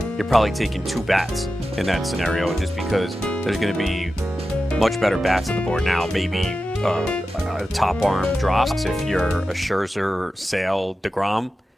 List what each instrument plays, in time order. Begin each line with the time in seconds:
0.00 upright bass F2, tenor saxophone A#3, ride
0.31 upright bass C#2, upright piano F3 A#3 D#4 G#4, hi-hat pedal, ride
0.63 upright bass C2, hi-hat pedal, ride
0.85 upright piano D#3 G#3 C#4 G4, snare, ride
0.96 upright bass A#1, ride
1.17 snare
1.28 upright bass G#1, upright piano G#3 C#4 G4 C5, tenor saxophone F4, hi-hat pedal, ride
1.60 upright bass C2, tenor saxophone C#4, snare, hi-hat pedal
1.72 snare
1.81 muted upright bass stroke, snare
1.93 upright bass C#2, upright piano F#3 B3 E4 G#4, kick, crash
2.14 snare, ride
2.24 upright bass D#2, tenor saxophone E4, hi-hat pedal, ride
2.46 upright piano E3 A#3 D#4 F#4, snare
2.57 upright bass E2, tenor saxophone C#4, hi-hat pedal, ride
2.68 snare
2.78 upright piano F#3 B3 E4 G#4, snare
2.89 upright bass G#2, ride
3.10 snare
3.21 upright bass F#2, upright piano F#3 B3 E4 G#4, tenor saxophone G#4, hi-hat pedal, ride
3.43 ride
3.53 upright bass E2, tenor saxophone E4, hi-hat pedal, ride
3.74 upright piano E3 A#3 D#4 F#4, ride
3.85 upright bass E2, ride
4.06 kick
4.17 upright bass D#2, upright piano G#3 C#4 F#4 A#4, hi-hat pedal, ride
4.38 snare
4.49 upright bass C#2, tenor saxophone C#4, hi-hat pedal, ride
4.70 upright piano C4 F4 A#4 D5, tenor saxophone D#4, ride
4.81 upright bass A#1, tenor saxophone F4, ride
5.14 upright bass C2, upright piano C4 F4 A#4 D5, tenor saxophone C4
5.25 snare
5.36 snare
5.47 upright bass A#1, tenor saxophone F4, hi-hat pedal, mid tom
5.57 mid tom
5.67 tenor saxophone F#4, mid tom
5.78 upright bass D#2, tenor saxophone G#4, kick, crash
5.99 snare
6.10 upright bass F2, tenor saxophone D#4, hi-hat pedal, ride
6.32 upright piano G#3 C#4 F#4 A#4
6.42 upright bass A#2, tenor saxophone F4, hi-hat pedal, ride
6.63 tenor saxophone F#4
6.74 upright bass G#2, tenor saxophone G#4, ride
6.95 upright piano G#3 C#4 F#4 A#4
7.05 upright bass F#2, tenor saxophone F4, hi-hat pedal, ride
7.28 snare, ride
7.38 upright bass F2, upright piano A#3 D#4 G#4 D#5, hi-hat pedal, ride
7.59 ride
7.70 upright bass D#2, tenor saxophone G#3, ride
7.91 tenor saxophone A#3, kick
8.02 upright bass C#2, upright piano A#3 D#4 G#4 C5, tenor saxophone C4, hi-hat pedal, ride
8.23 tenor saxophone C#4, snare, ride
8.34 upright bass C2, tenor saxophone C4, hi-hat pedal, ride
8.54 tenor saxophone C#4
8.66 upright bass A#1, tenor saxophone D#4, ride
8.87 upright piano A#3 D#4 G#4 C5, ride
8.98 upright bass C#2, hi-hat pedal, ride
9.18 upright piano A#3 D#4 G#4 D#5, kick, ride
9.30 upright bass F2, hi-hat pedal, ride
9.51 ride
9.62 upright bass G#2, ride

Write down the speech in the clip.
you're probably taking two bats in that scenario, just because there's going to be much better bats on the board now. Maybe uh, a top arm drops if you're a Scherzer, Sale, Degrom.